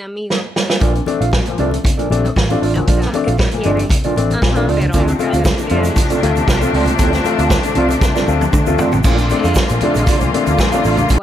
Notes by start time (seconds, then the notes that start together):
0.30 snare
0.56 snare
0.70 snare
0.80 A#1 A#2 F3 D4 F4 A4 D5, kick, closed hi-hat, muted conga
0.95 C4 D4, muted clean electric guitar stroke, closed hi-hat, muted conga
1.06 A3 C4 D4, muted clean electric guitar stroke, closed hi-hat, high conga
1.20 A#1 D4 F4 A4 F5, closed hi-hat
1.32 C4 D4, kick, snare, muted conga
1.46 A#2 F3, muted clean electric guitar stroke, closed hi-hat
1.58 C2 A3 C4 D4 F4 A4 D5, closed hi-hat, high conga
1.71 muted clean electric guitar stroke, closed hi-hat, high conga
1.83 C4 D4, muted clean electric guitar stroke, kick, closed hi-hat, low conga
1.97 A#2 F3 D4 F4 A4 D5, closed hi-hat, muted conga
2.10 A#1 A3 C4 D4, muted clean electric guitar stroke, closed hi-hat, high conga
2.23 muted clean electric guitar stroke, closed hi-hat, high conga
2.35 A1, muted clean electric guitar stroke, kick, snare, muted conga
2.49 A3 C4 D4 F4 A4 F5, closed hi-hat, muted conga, high conga
2.61 A1 D4 F4 A4 D5, open hi-hat
2.75 A#2 F3, muted clean electric guitar stroke, closed hi-hat, low conga
2.87 A#1 A#2 F3 D4 F4 A4 D5, kick, closed hi-hat
3.02 C4 D4, muted clean electric guitar stroke, snare, closed hi-hat
3.13 A3 C4 D4, muted clean electric guitar stroke, closed hi-hat, high conga
3.27 A#1 D4 F4 A4 F5, closed hi-hat
3.38 C4 D4, kick, snare, muted conga
3.51 A#2 F3, muted clean electric guitar stroke, closed hi-hat, muted conga
3.63 G1 A3 C4 D4 F4 A4 D5, closed hi-hat, high conga
3.77 muted clean electric guitar stroke, closed hi-hat, high conga
3.89 C4 D4, muted clean electric guitar stroke, kick, closed hi-hat, muted conga, low conga
4.04 A#2 F3 D4 F4 A4 D5, closed hi-hat, muted conga
4.16 A1 A3 C4 D4, closed hi-hat, high conga
4.30 muted clean electric guitar stroke, closed hi-hat, high conga
4.42 A#1 A#2 F3, muted clean electric guitar stroke, kick, snare, muted conga
4.55 A3 C4 D4 F4 A4 F5, closed hi-hat, high conga
4.68 C#2 C4 D4 F4 A4 D5, open hi-hat
4.81 muted clean electric guitar stroke, closed hi-hat, low conga
4.93 D2 C3 D3 F3 A3 C4 D4 F4 A4 D5, kick, closed hi-hat, muted conga, shaker
5.08 C4 F4, muted clean electric guitar stroke, closed hi-hat, muted conga, shaker
5.19 A3 C4 F4, muted clean electric guitar stroke, closed hi-hat, high conga, shaker
5.33 D2 C4 F4 A4 F5, closed hi-hat, shaker
5.45 muted clean electric guitar stroke, kick, snare, shaker
5.58 D3, muted clean electric guitar stroke, closed hi-hat, shaker
5.69 F2 A3 C4 F4 A4 D5, closed hi-hat, high conga
5.84 muted clean electric guitar stroke, closed hi-hat, high conga, shaker
5.96 C4 F4, muted clean electric guitar stroke, kick, closed hi-hat, low conga, shaker
6.10 D3 C4 F4 A4 D5, closed hi-hat, muted conga, shaker
6.22 D2 A3 C4 F4, muted clean electric guitar stroke, closed hi-hat, high conga
6.36 muted clean electric guitar stroke, closed hi-hat, high conga, shaker
6.48 C2 D3, muted clean electric guitar stroke, kick, snare, muted conga, shaker
6.61 A3 C4 F4 A4 F5, closed hi-hat, muted conga, high conga, shaker
6.73 C#2 C4 F4 A4 D5, open hi-hat
6.86 muted clean electric guitar stroke, closed hi-hat, low conga, shaker
6.99 D2 D3 C4 F4 A4 D5, kick, closed hi-hat, shaker
7.13 C4 F4, muted clean electric guitar stroke, snare, closed hi-hat, muted conga, shaker
7.24 A3 C4 F4, muted clean electric guitar stroke, closed hi-hat, high conga, shaker
7.39 D2 C4 F4 A4 F5, closed hi-hat, shaker
7.50 C4 F4, muted clean electric guitar stroke, kick, snare, muted conga, shaker
7.63 D3, muted clean electric guitar stroke, closed hi-hat, muted conga, shaker
7.75 C2 A3 C4 F4 A4 D5, closed hi-hat, high conga
7.89 muted clean electric guitar stroke, closed hi-hat, high conga, shaker
8.01 C4 F4, kick, snare, muted conga, low conga, shaker
8.15 D3 C4 F4 A4 D5, snare, muted conga, shaker
8.27 D2 A3 C4 F4, muted clean electric guitar stroke, high conga, shaker
8.41 muted clean electric guitar stroke, high tom, high conga, shaker
8.53 D3, muted clean electric guitar stroke, kick, mid tom, muted conga, shaker
8.66 D2 A3 C4 F4 A4 F5, muted conga, high conga, shaker
8.79 C4 F4 A4 D5, floor tom, shaker
8.92 A1, muted clean electric guitar stroke, floor tom, low conga, shaker
9.04 A#1 A#2 D3 F3 A3 A#3 D4 F4 A4 D5, kick, crash, muted conga, shaker
9.18 C4 D4, muted clean electric guitar stroke, closed hi-hat, muted conga, shaker
9.30 A3 C4 D4, muted clean electric guitar stroke, closed hi-hat, high conga, shaker
9.44 F2 D4 F4 A4 F5, closed hi-hat, shaker
9.55 kick, snare, muted conga, shaker
9.69 A#2 F3, muted clean electric guitar stroke, closed hi-hat, shaker
9.81 A3 C4 D4 F4 A4, closed hi-hat, high conga, low conga
9.85 D5
9.94 A#1, muted clean electric guitar stroke, closed hi-hat, high conga, shaker
10.06 C4 D4 F4 A4 D5, kick, closed hi-hat, low conga, shaker
10.21 C2 A#2 F3, muted clean electric guitar stroke, closed hi-hat, muted conga, shaker
10.32 A3 C4 D4, muted clean electric guitar stroke, closed hi-hat, high conga
10.47 D2 D4 F4 A4 D5, closed hi-hat, high conga, shaker
10.58 A#2 F3, muted clean electric guitar stroke, kick, snare, muted conga, shaker
10.72 A3 C4 D4 F4 A4 F5, closed hi-hat, muted conga, high conga, shaker
10.84 A1 C4 D4 F4 A4 D5, open hi-hat, shaker
10.97 muted clean electric guitar stroke, closed hi-hat, low conga, shaker
11.09 A#1 A#2 F3 D4 F4 A4 D5, kick, closed hi-hat, muted conga, shaker